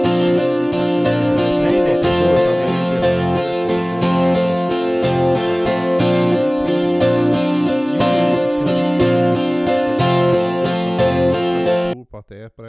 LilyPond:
\new Staff \with { instrumentName = "Twelve-string acoustic guitar" } { \time 6/8 \key f \major \tempo 4. = 60 <bes, f c' d' f'>8 <c' d' f'>8 <f c' d' f'>8 <bes, f c' d' f'>8 <f c' d' f'>8 <c' d' f'>8 | <f, c f a c' f'>8 <f a c' f'>8 <f a c' f'>8 <f, c f a c' f'>8 <f a c' f'>8 <f a c' f'>8 | <f, c f a c' f'>8 <f a c' f'>8 <f a c' f'>8 <f, c f a c' f'>8 <f a c' f'>8 <f a c' f'>8 | <bes, f c' d' f'>8 <c' d' f'>8 <f c' d' f'>8 <bes, f c' d' f'>8 <f c' d' f'>8 <c' d' f'>8 |
<bes, f c' d' f'>8 <c' d' f'>8 <f c' d' f'>8 <bes, f c' d' f'>8 <f c' d' f'>8 <c' d' f'>8 | <f, c f a c' f'>8 <f a c' f'>8 <f a c' f'>8 <f, c f a c' f'>8 <f a c' f'>8 <f a c' f'>8 | }